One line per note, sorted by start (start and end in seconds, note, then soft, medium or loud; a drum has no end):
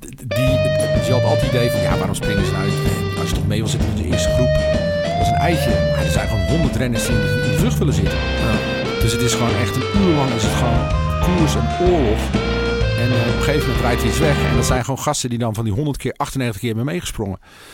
0.32 0.95 D#5 medium
0.47 0.93 G2 medium
0.47 0.76 G2 medium
0.47 0.76 D3 medium
0.47 kick medium
0.47 snare soft
0.47 closed hi-hat medium
0.79 0.93 G2 medium
0.79 0.93 D3 medium
0.79 snare soft
0.79 closed hi-hat medium
0.94 1.23 G2 medium
0.94 1.41 A2 medium
0.94 1.23 E3 medium
0.94 1.42 D5 medium
0.94 kick medium
0.94 snare loud
0.94 closed hi-hat medium
1.27 1.41 G2 medium
1.27 1.41 E3 medium
1.27 snare soft
1.27 closed hi-hat medium
1.43 1.71 G2 medium
1.43 1.88 B2 medium
1.43 1.71 D3 medium
1.43 1.87 D5 medium
1.43 kick medium
1.43 snare soft
1.43 closed hi-hat medium
1.74 1.88 G2 medium
1.74 1.88 D3 medium
1.74 snare soft
1.74 closed hi-hat medium
1.90 2.19 G2 medium
1.90 2.36 C3 medium
1.90 2.19 E3 medium
1.90 2.00 A#4 medium
1.90 kick medium
1.90 snare loud
1.90 closed hi-hat medium
2.21 2.35 G2 medium
2.21 2.35 E3 medium
2.21 2.38 B4 medium
2.21 snare soft
2.21 closed hi-hat medium
2.37 2.66 G2 medium
2.37 2.65 D3 medium
2.37 2.83 D3 medium
2.37 3.29 G4 medium
2.37 kick medium
2.37 closed hi-hat medium
2.68 2.83 G2 medium
2.68 2.83 D3 medium
2.68 snare soft
2.68 closed hi-hat medium
2.85 3.31 G2 medium
2.85 3.13 G2 medium
2.85 3.13 E3 medium
2.85 kick medium
2.85 snare medium
2.85 closed hi-hat medium
3.17 3.30 G2 medium
3.17 3.31 E3 medium
3.17 snare soft
3.17 closed hi-hat soft
3.32 3.79 F2 medium
3.32 3.60 G2 medium
3.32 3.61 D3 medium
3.32 kick medium
3.32 closed hi-hat medium
3.63 3.78 G2 medium
3.63 3.78 D3 medium
3.63 snare soft
3.63 closed hi-hat medium
3.80 4.26 E2 medium
3.80 4.08 G2 medium
3.80 4.08 E3 medium
3.80 kick medium
3.80 snare loud
3.80 closed hi-hat medium
4.10 4.25 G2 medium
4.10 4.25 E3 medium
4.10 4.73 D#5 medium
4.10 snare soft
4.10 closed hi-hat soft
4.26 4.73 D2 medium
4.26 4.55 G2 medium
4.26 4.55 D3 medium
4.26 kick medium
4.26 snare soft
4.26 closed hi-hat medium
4.58 4.73 G2 medium
4.58 4.73 D3 medium
4.58 snare soft
4.58 closed hi-hat medium
4.73 5.20 F2 medium
4.73 5.03 G2 medium
4.73 5.03 E3 medium
4.73 5.06 D5 medium
4.73 kick medium
4.73 snare loud
4.73 closed hi-hat medium
5.04 5.20 G2 medium
5.04 5.20 E3 medium
5.04 5.54 F5 medium
5.04 snare soft
5.04 closed hi-hat medium
5.21 5.68 E2 medium
5.21 5.50 G2 medium
5.21 5.50 D3 medium
5.21 kick medium
5.21 closed hi-hat medium
5.52 5.66 G2 medium
5.52 5.67 D3 medium
5.52 6.02 D5 medium
5.52 snare soft
5.52 closed hi-hat medium
5.67 6.15 D2 medium
5.67 5.96 G2 medium
5.67 5.97 E3 medium
5.67 kick medium
5.67 snare loud
5.67 closed hi-hat medium
5.99 6.14 G2 medium
5.99 6.14 E3 medium
5.99 6.17 C5 medium
5.99 snare soft
5.99 closed hi-hat medium
6.15 6.62 C2 medium
6.15 6.44 C3 medium
6.15 6.45 G3 medium
6.15 6.61 E5 medium
6.15 kick medium
6.15 closed hi-hat medium
6.48 6.62 C3 medium
6.48 6.63 G3 medium
6.48 snare soft
6.48 closed hi-hat medium
6.63 7.10 F1 medium
6.63 6.92 C3 medium
6.63 6.92 A3 medium
6.63 kick medium
6.63 snare loud
6.63 closed hi-hat medium
6.95 7.10 C3 medium
6.95 7.10 A3 medium
6.95 7.05 C5 medium
6.95 snare soft
6.95 closed hi-hat medium
7.06 7.09 A#4 medium
7.10 7.57 G1 medium
7.10 7.40 G2 medium
7.10 7.40 D3 medium
7.10 7.55 B4 medium
7.10 kick medium
7.10 closed hi-hat medium
7.42 7.57 G2 medium
7.42 7.57 D3 medium
7.42 snare soft
7.42 closed hi-hat medium
7.58 8.05 D2 medium
7.58 7.87 G2 medium
7.58 7.87 E3 medium
7.58 kick medium
7.58 snare loud
7.58 closed hi-hat medium
7.90 8.04 G2 medium
7.90 8.04 E3 medium
7.90 snare soft
7.90 closed hi-hat soft
8.06 8.52 C2 medium
8.06 8.43 C3 medium
8.06 8.43 G3 medium
8.06 8.43 A#3 medium
8.06 8.43 E4 medium
8.06 8.81 C5 medium
8.06 kick medium
8.06 ride medium
8.37 snare soft
8.37 ride medium
8.52 8.89 C3 medium
8.52 8.83 C3 medium
8.52 8.89 G3 medium
8.52 8.90 A#3 medium
8.52 8.90 E4 medium
8.52 snare loud
8.52 ride medium
8.85 9.31 A#4 medium
8.85 muted fingered electric bass stroke soft
8.85 snare soft
8.85 ride medium
9.01 9.47 A#2 medium
9.01 kick loud
9.01 ride medium
9.31 9.58 C3 medium
9.31 9.58 G3 medium
9.31 9.57 A#3 medium
9.31 9.58 E4 medium
9.31 9.51 A4 medium
9.31 snare soft
9.31 ride medium
9.49 9.95 G2 medium
9.49 9.82 G4 medium
9.49 snare loud
9.49 ride medium
9.81 10.40 A4 medium
9.81 snare soft
9.81 ride medium
9.95 10.42 F2 medium
9.95 10.32 F3 medium
9.95 10.32 C4 medium
9.95 10.32 D#4 medium
9.95 10.32 A4 medium
9.95 kick medium
9.95 ride medium
10.28 snare soft
10.28 ride medium
10.43 10.90 D2 medium
10.43 10.79 F3 medium
10.43 10.80 C4 medium
10.43 10.80 D#4 medium
10.43 10.80 A4 medium
10.43 10.60 G5 medium
10.43 snare loud
10.43 ride medium
10.62 10.79 F5 medium
10.75 10.91 D#5 medium
10.75 kick medium
10.75 snare soft
10.75 ride medium
10.90 11.37 D#2 medium
10.90 11.10 C5 medium
10.90 kick loud
10.90 ride medium
11.08 11.26 D#5 medium
11.22 11.48 F3 medium
11.22 11.48 C4 medium
11.22 11.47 D#4 medium
11.22 11.47 A4 medium
11.22 11.43 C5 medium
11.22 kick medium
11.22 snare soft
11.22 ride medium
11.38 11.68 D2 medium
11.38 11.57 G4 medium
11.38 snare loud
11.38 ride medium
11.56 11.85 F4 medium
11.70 muted fingered electric bass stroke soft
11.70 snare soft
11.70 ride medium
11.85 12.32 C2 medium
11.85 12.21 C3 medium
11.85 12.22 G3 medium
11.85 12.22 A#3 medium
11.85 12.22 E4 medium
11.85 kick loud
11.85 snare soft
11.85 ride medium
12.18 snare soft
12.18 ride medium
12.33 12.79 A#1 medium
12.33 12.69 C3 medium
12.33 12.69 G3 medium
12.33 12.70 A#3 medium
12.33 12.70 E4 medium
12.33 12.83 A#4 loud
12.33 snare loud
12.33 ride medium
12.65 snare soft
12.65 ride medium
12.81 13.26 A1 medium
12.81 13.11 C5 medium
12.81 kick loud
12.81 ride medium
13.11 13.37 C3 medium
13.11 13.37 G3 medium
13.11 13.37 A#3 medium
13.11 13.37 E4 medium
13.11 13.28 C5 medium
13.11 snare soft
13.11 ride medium
13.28 13.74 A#1 medium
13.28 13.60 A#4 medium
13.28 snare loud
13.28 ride medium
13.61 14.77 G4 medium
13.61 snare soft
13.61 ride medium
13.74 14.21 C2 medium
13.74 14.11 C3 medium
13.74 14.11 G3 medium
13.74 14.11 A#3 medium
13.74 14.11 E4 medium
13.74 kick loud
13.74 ride medium
14.07 snare soft
14.07 ride medium
14.22 14.68 D2 medium
14.22 14.58 C3 medium
14.22 14.58 G3 medium
14.22 14.59 A#3 medium
14.22 14.59 E4 medium
14.22 14.38 G5 medium
14.22 snare medium
14.22 ride medium
14.40 14.57 E5 medium
14.54 14.72 C5 medium
14.54 kick medium
14.54 snare soft
14.54 ride medium
14.69 14.77 E2 medium
14.69 14.77 D5 medium
14.69 kick loud
14.69 snare soft
14.69 ride medium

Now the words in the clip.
die, je had altijd het idee van, ja, waarom springen ze nou niet? Als je toch mee wil zitten met de eerste groep, dat is een eitje. Maar er zijn gewoon honderd renners die in die, in die vlucht willen zitten. Ja. Dus het is gewoon echt een uur lang is het gewoon koers en oorlog. En eh, op een gegeven moment rijdt er iets weg. En dat zijn gewoon gasten die dan van die 100 keer, 98 keer hebben meegesprongen.